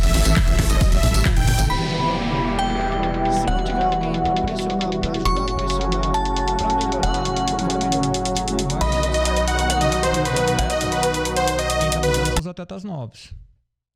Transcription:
Already playing: supersaw synth C3 E3 A3 E4 A4
0.03 analog synth bass A1, supersaw synth E5, open hi-hat, tambourine
0.14 analog synth bass A1, open hi-hat
0.25 analog synth bass A1, supersaw synth E5, closed hi-hat, tambourine
0.36 kick, clap, closed hi-hat, mid tom, ride
0.48 analog synth bass A1, closed hi-hat, tambourine
0.59 analog synth bass A1, kick, clap, open hi-hat
0.70 analog synth bass A1, supersaw synth D#5, closed hi-hat, tambourine
0.81 kick, closed hi-hat, ride, tambourine
0.92 analog synth bass A1, supersaw synth E5, closed hi-hat, tambourine
1.03 analog synth bass B1, open hi-hat, mid tom
1.09 closed hi-hat
1.14 analog synth bass A1, closed hi-hat, tambourine
1.25 kick, clap, closed hi-hat, ride
1.36 analog synth bass A1, supersaw synth G5, closed hi-hat, mid tom, tambourine
1.48 analog synth bass G1, open hi-hat, mid tom
1.59 analog synth bass A1, closed hi-hat, tambourine
1.70 analog synth bass E1, supersaw synth B2 E3 G3 E4 G4, synth bell B5, closed hi-hat, downlifter
1.81 closed hi-hat
1.92 closed hi-hat
2.03 closed hi-hat
2.14 closed hi-hat
2.25 closed hi-hat
2.36 closed hi-hat
2.48 closed hi-hat
2.59 synth bell G5, closed hi-hat
2.70 closed hi-hat
2.81 closed hi-hat
2.92 closed hi-hat
3.03 closed hi-hat
3.14 closed hi-hat
3.25 closed hi-hat
3.36 closed hi-hat
3.47 analog synth bass E1, supersaw synth F#4, synth bell F#5, closed hi-hat
3.59 closed hi-hat
3.70 closed hi-hat
3.81 closed hi-hat
3.92 closed hi-hat
4.03 closed hi-hat
4.14 closed hi-hat
4.25 closed hi-hat
4.36 closed hi-hat
4.48 closed hi-hat
4.59 closed hi-hat
4.70 closed hi-hat
4.81 closed hi-hat
4.92 closed hi-hat
5.03 closed hi-hat
5.14 closed hi-hat
5.25 analog synth bass F#1, supersaw synth A2 C#3 F#3 C#4, synth bell C#6, closed hi-hat
5.37 closed hi-hat
5.48 closed hi-hat
5.59 closed hi-hat
5.70 closed hi-hat
5.81 closed hi-hat
5.92 closed hi-hat
6.03 closed hi-hat
6.14 synth bell A5, closed hi-hat
6.25 closed hi-hat
6.36 closed hi-hat
6.48 closed hi-hat
6.59 closed hi-hat
6.70 closed hi-hat
6.81 closed hi-hat
6.92 closed hi-hat
7.03 analog synth bass F#1, synth bell F#5, closed hi-hat
7.14 closed hi-hat
7.25 closed hi-hat
7.37 closed hi-hat
7.48 closed hi-hat
7.59 closed hi-hat
7.70 closed hi-hat
7.81 closed hi-hat
7.92 closed hi-hat
8.03 closed hi-hat
8.14 closed hi-hat
8.25 closed hi-hat
8.37 closed hi-hat
8.48 closed hi-hat
8.59 closed hi-hat
8.70 closed hi-hat
8.81 analog synth bass B1, supersaw synth B2 D#3 D#4 F#4 D#5, synth bell B5, closed hi-hat
8.92 closed hi-hat
9.03 closed hi-hat
9.14 supersaw synth D#5, closed hi-hat
9.25 closed hi-hat
9.37 closed hi-hat
9.48 supersaw synth F#5, closed hi-hat
9.59 closed hi-hat
9.70 synth bell F#5, closed hi-hat
9.81 supersaw synth D#5, closed hi-hat
9.92 closed hi-hat
10.03 supersaw synth C5, closed hi-hat
10.14 closed hi-hat
10.25 supersaw synth B4, closed hi-hat
10.36 closed hi-hat
10.48 closed hi-hat
10.59 analog synth bass B1, synth bell F#5, closed hi-hat
10.70 supersaw synth D#5, closed hi-hat
10.81 closed hi-hat
10.92 supersaw synth B4, closed hi-hat
11.03 closed hi-hat
11.14 closed hi-hat
11.25 closed hi-hat
11.36 supersaw synth C5, closed hi-hat
11.48 closed hi-hat
11.59 supersaw synth D#5, closed hi-hat
11.70 closed hi-hat
11.81 closed hi-hat
11.92 closed hi-hat
12.03 supersaw synth B4, closed hi-hat
12.14 closed hi-hat
12.25 closed hi-hat

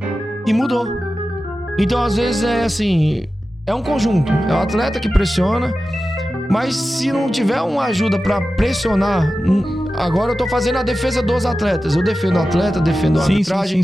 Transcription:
Already playing: tonewheel organ G2
0.01 hollow-body jazz guitar G#3 C4 D4, tonewheel organ G4
0.15 tonewheel organ G#2
0.20 tonewheel organ G#4
0.44 tonewheel organ C4
0.56 tonewheel organ A#2
0.61 tonewheel organ F4
0.86 tonewheel organ G#4
0.97 tonewheel organ F2
1.01 tonewheel organ G4
1.17 tonewheel organ G#4
1.30 tonewheel organ G4
1.38 tonewheel organ D2
1.44 tonewheel organ F4
1.68 tonewheel organ G#4
1.79 tonewheel organ C2
2.20 tonewheel organ A#1, hollow-body jazz guitar G#3 C4 D4
2.60 tonewheel organ F1
2.87 tonewheel organ F1
3.01 tonewheel organ G1
3.43 tonewheel organ A1
3.83 tonewheel organ A#1, hollow-body jazz guitar F3 A3 D#4 G4
4.24 tonewheel organ C2, hollow-body jazz guitar F3 A3 D#4 G4
4.30 tonewheel organ G4
4.54 tonewheel organ C5
4.65 tonewheel organ D2 D#5
4.94 tonewheel organ G5
5.07 tonewheel organ D#2
5.11 tonewheel organ F5
5.35 tonewheel organ A4
5.47 tonewheel organ F2
5.52 tonewheel organ C5
5.76 tonewheel organ D#5
5.89 tonewheel organ E2
5.93 tonewheel organ E5
6.17 tonewheel organ C5
6.29 tonewheel organ B2
6.34 tonewheel organ G4
6.50 tonewheel organ E4
6.63 tonewheel organ E4
6.71 tonewheel organ C3
7.12 tonewheel organ D3, hollow-body jazz guitar E3 A#3 D4
7.53 tonewheel organ A#2
7.83 tonewheel organ D#5
7.94 tonewheel organ G2
7.99 tonewheel organ D5
8.24 tonewheel organ B4
8.36 tonewheel organ F2
8.41 tonewheel organ C5
8.65 tonewheel organ D5
8.77 tonewheel organ A#1
8.83 tonewheel organ A#4
9.07 tonewheel organ G#4
9.17 tonewheel organ F1
9.22 tonewheel organ A4
9.43 tonewheel organ F1
9.48 tonewheel organ C4
9.59 tonewheel organ G1
9.64 tonewheel organ D#4
9.89 tonewheel organ G4
10.00 tonewheel organ A1
10.05 tonewheel organ A4
10.29 tonewheel organ C5
10.40 tonewheel organ B1
10.45 tonewheel organ B4
10.71 tonewheel organ A4
10.81 tonewheel organ C2
10.88 tonewheel organ A#4
11.11 tonewheel organ C5
11.21 tonewheel organ E2
11.27 tonewheel organ A4
11.52 tonewheel organ G#4
11.63 tonewheel organ D2
11.68 tonewheel organ G4
11.92 tonewheel organ A#4
12.01 tonewheel organ G2 G#4
12.06 tonewheel organ A#4
12.31 hollow-body jazz guitar F3 A3 D#4 G4
12.44 tonewheel organ F2, hollow-body jazz guitar F3 A3 D#4 G4
12.48 tonewheel organ F4
12.58 tonewheel organ D#2
12.72 tonewheel organ C2 F4
12.84 tonewheel organ D#2 D#4, hollow-body jazz guitar F3 A3 D#4 G4
13.15 tonewheel organ F4
13.26 tonewheel organ D2 F4

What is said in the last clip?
e mudou. Então, às vezes, é assim. É um conjunto. É o atleta que pressiona. Mas se não tiver uma ajuda pra pressionar, hum, agora eu tô fazendo a defesa dos atletas. Eu defendo o atleta, defendo a Sim, arbitragem.